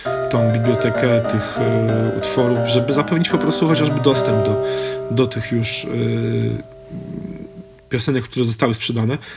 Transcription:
<<
  \new Staff \with { instrumentName = "Harpsichord" } { \time 3/4 \key c \minor \tempo 4 = 70 << { ees''8 d''16 c''16 c''16 bes'16 c''16 d''16 ees''4 | c''2 d''4 | <g c' c''>2.~ | <g c' c''>2. | } \\ { f'4 ees'8 d'8 c'8 bes8 | c'8 ees'16 d'16 c'4 b16 c'16 d'16 ees'16 | ees'2.~ | ees'2. | } >> }
  \new Staff \with { instrumentName = "Harpsichord" } { \clef bass \time 3/4 \key c \minor c8 d8 c8 bes,8 aes,8 c8 | g,4 bes,8 aes,8 g,8 b,8 | c2.~ | c2. | }
>>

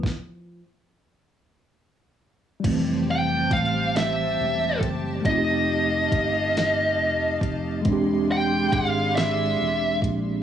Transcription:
<<
  \new Staff \with { instrumentName = "Lead electric guitar" } { \time 6/8 \key f \major \tempo 4. = 46 r2. | r8 g''8 f''8 e''4 r8 | ees''2~ ees''8 r8 | r8 g''8 f''8 e''4 r8 | }
  \new Staff \with { instrumentName = "String section" } { \time 6/8 \key f \major << { r2. | <g' a''>2.~ | <g' a''>2. | <gis bis''>2. | } \\ { r2. | <c'' g''>2. | <ees'' f''>2. | <e' d''>2. | } >> }
  \new Staff \with { instrumentName = "Tine electric piano" } { \time 6/8 \key f \major r2. | <e g a c'>2. | <a c' ees' f' g'>2. | <gis bis d' g'>2. | }
  \new Staff \with { instrumentName = "Fretless electric bass" } { \clef bass \time 6/8 \key f \major r2. | f,,4 a,,4 e,,8 ges,,8 | f,,4 g,,4 f,,8 f,,8 | e,,4 gis,,4 e,,8 bes,,8 | }
  \new DrumStaff \with { instrumentName = "Drums" } \drummode { \time 6/8 <bd sn>4. r4. | <cymc hh bd>4 <hh bd>8 <hh sn>4 <hh bd>8 | <hh bd>4 <hh bd>8 <hh sn>4 <hh bd>8 | <hh bd>4 <hh bd>8 <hh sn>4 <hh bd>8 | }
>>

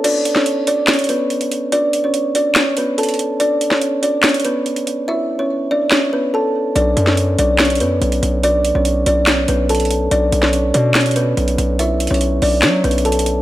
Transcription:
<<
  \new Staff \with { instrumentName = "Kalimba" } { \time 4/4 \key b \minor \tempo 4 = 143 <d' d''>8. <cis' cis''>8. <d' d''>8 <cis' cis''>8 <b b'>4. | <d' d''>8. <cis' cis''>8. <d' d''>8 <cis' cis''>8 <b b'>8 <a' a''>4 | <d' d''>8. <cis' cis''>8. <d' d''>8 <cis' cis''>8 <b b'>4. | <e' e''>8. <cis' cis''>8. <d' d''>8 <cis' cis''>8 <b b'>8 <a' a''>4 |
<d' d''>8. <cis' cis''>8. <d' d''>8 <cis' cis''>8 <b b'>4. | <d' d''>8. <cis' cis''>8. <d' d''>8 <cis' cis''>8 <b b'>8 <a' a''>4 | <d' d''>8. <cis' cis''>8. <d' d''>8 <cis' cis''>8 <b b'>4. | <e' e''>8. <cis' cis''>8. <d' d''>8 <cis' cis''>8 <b b'>8 <a' a''>4 | }
  \new Staff \with { instrumentName = "808-style bass" } { \clef bass \time 4/4 \key b \minor r1 | r1 | r1 | r1 |
b,,8 fis,4 b,,4 fis,8 b,,8 b,,8~ | b,,8. b,,8. b,,4 b,,4. | b,,8 b,,4 b,4. b,,8 b,,8~ | b,,8. b,,8. b,,8 fis8 b,,4. | }
  \new DrumStaff \with { instrumentName = "Drums" } \drummode { \time 4/4 <cymc hh>8 hh16 sn16 hh8 hh8 <hc hh sn>32 hh32 hh32 hh32 hh8 hh16 hh16 hh8 | hh8 hh8 hh8 hh8 <hc hh sn>8 hh8 hh32 hh32 hh32 hh32 hh8 | hh8 hh16 sn16 hh8 hh8 <hc hh sn>32 hh32 hh32 hh32 hh8 hh16 hh16 hh8 | r4 r4 <hc sn>4 r4 |
hh8 hh16 sn16 hh8 hh8 <hc hh sn>32 hh32 hh32 hh32 hh8 hh16 hh16 hh8 | hh8 hh8 hh8 hh8 <hc hh sn>8 hh8 hh32 hh32 hh32 hh32 hh8 | hh8 hh16 sn16 hh8 hh8 <hc hh sn>32 hh32 hh32 hh32 hh8 hh16 hh16 hh8 | \tuplet 3/2 { hh16 r16 r16 hh16 hh16 hh16 } hh8 hho8 \tuplet 3/2 { <hc hh sn>16 r16 r16 hh16 hh16 hh16 hh16 hh16 hh16 hh16 r16 r16 } | }
>>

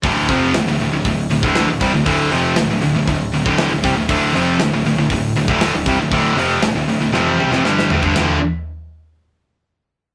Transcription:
<<
  \new Staff \with { instrumentName = "Distorted electric guitar" } { \clef bass \time 4/4 \key d \minor \tempo 4 = 118 <d, a, d>8 <f, c f>8 <d, a,>16 <d, a,>16 <d, a,>16 <d, a,>16 <d, a,>8 <d, a,>16 <d, a, d>8 <d, a,>16 <c g>16 <d, a,>16 | <d, a, d>8 <f, c f>8 <d, a,>16 <d, a,>16 <d, a,>16 <d, a,>16 <d, a,>8 <d, a,>16 <d, a, d>8 <d, a,>16 <c g>16 <d, a,>16 | <d, a, d>8 <f, c f>8 <d, a,>16 <d, a,>16 <d, a,>16 <d, a,>16 <d, a,>8 <d, a,>16 <d, a, d>8 <d, a,>16 <c g>16 <d, a,>16 | <d, a, d>8 <f, c f>8 <d, a,>16 <d, a,>16 <d, a,>16 <d, a,>16 <f, c f>8 <c g>16 <f, c>16 <g, d g>8 <d, a,>16 <g, d>16 |
<d, a, d>8 r2. r8 | }
  \new Staff \with { instrumentName = "Distorted electric guitar" } { \clef bass \time 4/4 \key d \minor <d, a, d>8 <f, c f>8 <d, a,>16 <d, a,>16 <d, a,>16 <d, a,>16 <d, a,>8 <d, a,>16 <d, a, d>8 <d, a,>16 <c g>16 <d, a,>16 | <d, a, d>8 <f, c f>8 <d, a,>16 <d, a,>16 <d, a,>16 <d, a,>16 <d, a,>8 <d, a,>16 <d, a, d>8 <d, a,>16 <c g>16 <d, a,>16 | <d, a, d>8 <f, c f>8 <d, a,>16 <d, a,>16 <d, a,>16 <d, a,>16 <d, a,>8 <d, a,>16 <d, a, d>8 <d, a,>16 <c g>16 <d, a,>16 | <d, a, d>8 <f, c f>8 <d, a,>16 <d, a,>16 <d, a,>16 <d, a,>16 <f, c f>8 <c g>16 <f, c>16 <g, d g>8 <d, a,>16 <g, d>16 |
<d, a, d>8 r2. r8 | }
  \new Staff \with { instrumentName = "Distorted electric guitar" } { \clef bass \time 4/4 \key d \minor <d, a, d>8 <f, c f>8 <d, a,>16 <d, a,>16 <d, a,>16 <d, a,>16 <d, a,>8 <d, a,>16 <d, a, d>8 <d, a,>16 <c g>16 <d, a,>16 | <d, a, d>8 <f, c f>8 <d, a,>16 <d, a,>16 <d, a,>16 <d, a,>16 <d, a,>8 <d, a,>16 <d, a, d>8 <d, a,>16 <c g>16 <d, a,>16 | <d, a, d>8 <f, c f>8 <d, a,>16 <d, a,>16 <d, a,>16 <d, a,>16 <d, a,>8 <d, a,>16 <d, a, d>8 <d, a,>16 <c g>16 <d, a,>16 | <d, a, d>8 <f, c f>8 <d, a,>16 <d, a,>16 <d, a,>16 <d, a,>16 <f, c f>8 <c g>16 <f, c>16 <g, d g>8 <d, a,>16 <g, d>16 |
<d, a, d a f'>8 r2. r8 | }
  \new Staff \with { instrumentName = "Picked electric bass" } { \clef bass \time 4/4 \key d \minor d,,8 f,,8 d,,16 d,,16 d,,16 d,,16 d,,8 d,,16 d,,8 d,,16 c,16 d,,16 | d,,8 f,,8 d,,16 d,,16 d,,16 d,,16 d,,8 d,,16 d,,8 d,,16 c,16 d,,16 | d,,8 f,,8 d,,16 d,,16 d,,16 d,,16 d,,8 d,,16 d,,8 d,,16 c,16 d,,16 | d,,8 f,,8 d,,16 d,,16 d,,16 d,,16 f,,8 c,16 f,,16 g,,8 d,,16 g,,16 |
d,,8 r2. r8 | }
  \new DrumStaff \with { instrumentName = "Drums" } \drummode { \time 4/4 <hho bd>8 <hho bd>8 <hho sn>8 hho8 <hho bd>8 hho16 bd16 <hho sn>8 <hho bd sn>8 | <hho bd>8 hho8 <hho sn>8 hho8 <hho bd>8 hho16 bd16 <hho sn>8 <hho bd sn>8 | <hho bd>8 hho8 <hho sn>8 hho8 <hho bd>8 hho16 bd16 <hho sn>8 <hho bd sn>8 | <hho bd>8 hho8 <hho sn>8 hho8 sn16 tommh16 toml16 sn16 sn16 sn16 tomfh16 bd16 |
<rb sn tomfh>4 r4 r4 r4 | }
>>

